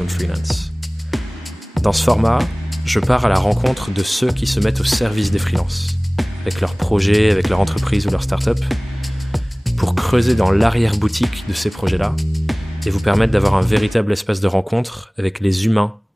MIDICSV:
0, 0, Header, 1, 3, 480
1, 0, Start_track
1, 0, Tempo, 631579
1, 382, Time_signature, 4, 2, 24, 8
1, 10598, End_track
2, 0, Start_track
2, 0, Title_t, "Fingered electric bass"
2, 0, Program_c, 0, 33
2, 0, Note_on_c, 0, 41, 90
2, 143, Note_off_c, 0, 41, 0
2, 143, Note_on_c, 0, 39, 78
2, 1160, Note_off_c, 0, 39, 0
2, 1340, Note_on_c, 0, 39, 84
2, 2239, Note_off_c, 0, 39, 0
2, 2299, Note_on_c, 0, 36, 91
2, 2598, Note_off_c, 0, 36, 0
2, 2660, Note_on_c, 0, 34, 78
2, 2822, Note_off_c, 0, 34, 0
2, 3259, Note_on_c, 0, 36, 87
2, 3798, Note_off_c, 0, 36, 0
2, 3975, Note_on_c, 0, 29, 81
2, 5116, Note_off_c, 0, 29, 0
2, 5180, Note_on_c, 0, 41, 81
2, 5418, Note_on_c, 0, 29, 85
2, 5429, Note_off_c, 0, 41, 0
2, 5773, Note_off_c, 0, 29, 0
2, 5778, Note_on_c, 0, 39, 81
2, 5861, Note_off_c, 0, 39, 0
2, 5900, Note_on_c, 0, 36, 78
2, 6063, Note_off_c, 0, 36, 0
2, 6139, Note_on_c, 0, 36, 95
2, 7278, Note_off_c, 0, 36, 0
2, 7339, Note_on_c, 0, 34, 82
2, 7422, Note_off_c, 0, 34, 0
2, 7454, Note_on_c, 0, 41, 87
2, 7816, Note_off_c, 0, 41, 0
2, 7816, Note_on_c, 0, 39, 78
2, 8837, Note_off_c, 0, 39, 0
2, 9020, Note_on_c, 0, 39, 88
2, 9919, Note_off_c, 0, 39, 0
2, 9982, Note_on_c, 0, 36, 89
2, 10279, Note_off_c, 0, 36, 0
2, 10342, Note_on_c, 0, 34, 80
2, 10504, Note_off_c, 0, 34, 0
2, 10598, End_track
3, 0, Start_track
3, 0, Title_t, "Drums"
3, 145, Note_on_c, 9, 82, 69
3, 221, Note_off_c, 9, 82, 0
3, 267, Note_on_c, 9, 82, 34
3, 343, Note_off_c, 9, 82, 0
3, 381, Note_on_c, 9, 36, 103
3, 390, Note_on_c, 9, 82, 45
3, 457, Note_off_c, 9, 36, 0
3, 466, Note_off_c, 9, 82, 0
3, 630, Note_on_c, 9, 82, 78
3, 706, Note_off_c, 9, 82, 0
3, 753, Note_on_c, 9, 82, 32
3, 829, Note_off_c, 9, 82, 0
3, 861, Note_on_c, 9, 36, 101
3, 862, Note_on_c, 9, 38, 97
3, 868, Note_on_c, 9, 82, 43
3, 937, Note_off_c, 9, 36, 0
3, 938, Note_off_c, 9, 38, 0
3, 944, Note_off_c, 9, 82, 0
3, 1108, Note_on_c, 9, 82, 77
3, 1184, Note_off_c, 9, 82, 0
3, 1229, Note_on_c, 9, 82, 33
3, 1305, Note_off_c, 9, 82, 0
3, 1342, Note_on_c, 9, 36, 93
3, 1348, Note_on_c, 9, 82, 42
3, 1418, Note_off_c, 9, 36, 0
3, 1424, Note_off_c, 9, 82, 0
3, 1473, Note_on_c, 9, 82, 32
3, 1549, Note_off_c, 9, 82, 0
3, 1592, Note_on_c, 9, 82, 69
3, 1668, Note_off_c, 9, 82, 0
3, 1709, Note_on_c, 9, 82, 31
3, 1785, Note_off_c, 9, 82, 0
3, 1821, Note_on_c, 9, 36, 104
3, 1828, Note_on_c, 9, 38, 95
3, 1835, Note_on_c, 9, 82, 41
3, 1897, Note_off_c, 9, 36, 0
3, 1904, Note_off_c, 9, 38, 0
3, 1911, Note_off_c, 9, 82, 0
3, 2069, Note_on_c, 9, 82, 77
3, 2145, Note_off_c, 9, 82, 0
3, 2192, Note_on_c, 9, 82, 34
3, 2268, Note_off_c, 9, 82, 0
3, 2300, Note_on_c, 9, 36, 103
3, 2311, Note_on_c, 9, 82, 45
3, 2376, Note_off_c, 9, 36, 0
3, 2387, Note_off_c, 9, 82, 0
3, 2550, Note_on_c, 9, 82, 75
3, 2626, Note_off_c, 9, 82, 0
3, 2668, Note_on_c, 9, 82, 32
3, 2744, Note_off_c, 9, 82, 0
3, 2780, Note_on_c, 9, 36, 101
3, 2784, Note_on_c, 9, 38, 90
3, 2791, Note_on_c, 9, 82, 44
3, 2856, Note_off_c, 9, 36, 0
3, 2860, Note_off_c, 9, 38, 0
3, 2867, Note_off_c, 9, 82, 0
3, 3030, Note_on_c, 9, 82, 79
3, 3106, Note_off_c, 9, 82, 0
3, 3147, Note_on_c, 9, 82, 33
3, 3223, Note_off_c, 9, 82, 0
3, 3260, Note_on_c, 9, 36, 98
3, 3265, Note_on_c, 9, 82, 42
3, 3336, Note_off_c, 9, 36, 0
3, 3341, Note_off_c, 9, 82, 0
3, 3390, Note_on_c, 9, 82, 32
3, 3466, Note_off_c, 9, 82, 0
3, 3509, Note_on_c, 9, 82, 71
3, 3585, Note_off_c, 9, 82, 0
3, 3632, Note_on_c, 9, 82, 31
3, 3708, Note_off_c, 9, 82, 0
3, 3740, Note_on_c, 9, 36, 106
3, 3742, Note_on_c, 9, 38, 97
3, 3749, Note_on_c, 9, 82, 46
3, 3816, Note_off_c, 9, 36, 0
3, 3818, Note_off_c, 9, 38, 0
3, 3825, Note_off_c, 9, 82, 0
3, 3990, Note_on_c, 9, 82, 82
3, 4066, Note_off_c, 9, 82, 0
3, 4109, Note_on_c, 9, 82, 34
3, 4185, Note_off_c, 9, 82, 0
3, 4220, Note_on_c, 9, 36, 104
3, 4231, Note_on_c, 9, 82, 46
3, 4296, Note_off_c, 9, 36, 0
3, 4307, Note_off_c, 9, 82, 0
3, 4470, Note_on_c, 9, 82, 77
3, 4546, Note_off_c, 9, 82, 0
3, 4590, Note_on_c, 9, 82, 30
3, 4666, Note_off_c, 9, 82, 0
3, 4700, Note_on_c, 9, 36, 102
3, 4705, Note_on_c, 9, 38, 89
3, 4712, Note_on_c, 9, 82, 44
3, 4776, Note_off_c, 9, 36, 0
3, 4781, Note_off_c, 9, 38, 0
3, 4788, Note_off_c, 9, 82, 0
3, 4946, Note_on_c, 9, 82, 82
3, 5022, Note_off_c, 9, 82, 0
3, 5068, Note_on_c, 9, 82, 32
3, 5144, Note_off_c, 9, 82, 0
3, 5180, Note_on_c, 9, 36, 97
3, 5184, Note_on_c, 9, 82, 42
3, 5256, Note_off_c, 9, 36, 0
3, 5260, Note_off_c, 9, 82, 0
3, 5310, Note_on_c, 9, 82, 29
3, 5386, Note_off_c, 9, 82, 0
3, 5427, Note_on_c, 9, 82, 73
3, 5503, Note_off_c, 9, 82, 0
3, 5550, Note_on_c, 9, 82, 32
3, 5626, Note_off_c, 9, 82, 0
3, 5658, Note_on_c, 9, 38, 98
3, 5661, Note_on_c, 9, 36, 107
3, 5665, Note_on_c, 9, 82, 46
3, 5734, Note_off_c, 9, 38, 0
3, 5737, Note_off_c, 9, 36, 0
3, 5741, Note_off_c, 9, 82, 0
3, 5910, Note_on_c, 9, 82, 74
3, 5986, Note_off_c, 9, 82, 0
3, 6035, Note_on_c, 9, 82, 35
3, 6111, Note_off_c, 9, 82, 0
3, 6141, Note_on_c, 9, 36, 105
3, 6152, Note_on_c, 9, 82, 44
3, 6217, Note_off_c, 9, 36, 0
3, 6228, Note_off_c, 9, 82, 0
3, 6390, Note_on_c, 9, 82, 71
3, 6466, Note_off_c, 9, 82, 0
3, 6510, Note_on_c, 9, 82, 32
3, 6586, Note_off_c, 9, 82, 0
3, 6619, Note_on_c, 9, 38, 89
3, 6620, Note_on_c, 9, 36, 104
3, 6625, Note_on_c, 9, 82, 40
3, 6695, Note_off_c, 9, 38, 0
3, 6696, Note_off_c, 9, 36, 0
3, 6701, Note_off_c, 9, 82, 0
3, 6869, Note_on_c, 9, 82, 74
3, 6945, Note_off_c, 9, 82, 0
3, 6992, Note_on_c, 9, 82, 33
3, 7068, Note_off_c, 9, 82, 0
3, 7100, Note_on_c, 9, 36, 101
3, 7104, Note_on_c, 9, 82, 42
3, 7176, Note_off_c, 9, 36, 0
3, 7180, Note_off_c, 9, 82, 0
3, 7227, Note_on_c, 9, 82, 29
3, 7303, Note_off_c, 9, 82, 0
3, 7344, Note_on_c, 9, 82, 67
3, 7420, Note_off_c, 9, 82, 0
3, 7468, Note_on_c, 9, 82, 32
3, 7544, Note_off_c, 9, 82, 0
3, 7580, Note_on_c, 9, 36, 105
3, 7581, Note_on_c, 9, 38, 86
3, 7587, Note_on_c, 9, 82, 41
3, 7656, Note_off_c, 9, 36, 0
3, 7657, Note_off_c, 9, 38, 0
3, 7663, Note_off_c, 9, 82, 0
3, 7824, Note_on_c, 9, 82, 78
3, 7900, Note_off_c, 9, 82, 0
3, 7947, Note_on_c, 9, 82, 32
3, 8023, Note_off_c, 9, 82, 0
3, 8060, Note_on_c, 9, 36, 104
3, 8066, Note_on_c, 9, 82, 43
3, 8136, Note_off_c, 9, 36, 0
3, 8142, Note_off_c, 9, 82, 0
3, 8306, Note_on_c, 9, 82, 74
3, 8382, Note_off_c, 9, 82, 0
3, 8426, Note_on_c, 9, 82, 29
3, 8502, Note_off_c, 9, 82, 0
3, 8537, Note_on_c, 9, 38, 82
3, 8540, Note_on_c, 9, 36, 92
3, 8543, Note_on_c, 9, 82, 39
3, 8613, Note_off_c, 9, 38, 0
3, 8616, Note_off_c, 9, 36, 0
3, 8619, Note_off_c, 9, 82, 0
3, 8784, Note_on_c, 9, 82, 70
3, 8860, Note_off_c, 9, 82, 0
3, 8904, Note_on_c, 9, 82, 32
3, 8980, Note_off_c, 9, 82, 0
3, 9020, Note_on_c, 9, 36, 92
3, 9023, Note_on_c, 9, 82, 42
3, 9096, Note_off_c, 9, 36, 0
3, 9099, Note_off_c, 9, 82, 0
3, 9145, Note_on_c, 9, 82, 27
3, 9221, Note_off_c, 9, 82, 0
3, 9259, Note_on_c, 9, 82, 63
3, 9335, Note_off_c, 9, 82, 0
3, 9382, Note_on_c, 9, 82, 32
3, 9458, Note_off_c, 9, 82, 0
3, 9494, Note_on_c, 9, 38, 89
3, 9500, Note_on_c, 9, 82, 42
3, 9501, Note_on_c, 9, 36, 100
3, 9570, Note_off_c, 9, 38, 0
3, 9576, Note_off_c, 9, 82, 0
3, 9577, Note_off_c, 9, 36, 0
3, 9744, Note_on_c, 9, 82, 70
3, 9820, Note_off_c, 9, 82, 0
3, 9866, Note_on_c, 9, 82, 34
3, 9942, Note_off_c, 9, 82, 0
3, 9982, Note_on_c, 9, 36, 97
3, 9989, Note_on_c, 9, 82, 41
3, 10058, Note_off_c, 9, 36, 0
3, 10065, Note_off_c, 9, 82, 0
3, 10224, Note_on_c, 9, 82, 73
3, 10300, Note_off_c, 9, 82, 0
3, 10350, Note_on_c, 9, 82, 29
3, 10426, Note_off_c, 9, 82, 0
3, 10461, Note_on_c, 9, 38, 94
3, 10463, Note_on_c, 9, 36, 88
3, 10468, Note_on_c, 9, 82, 40
3, 10537, Note_off_c, 9, 38, 0
3, 10539, Note_off_c, 9, 36, 0
3, 10544, Note_off_c, 9, 82, 0
3, 10598, End_track
0, 0, End_of_file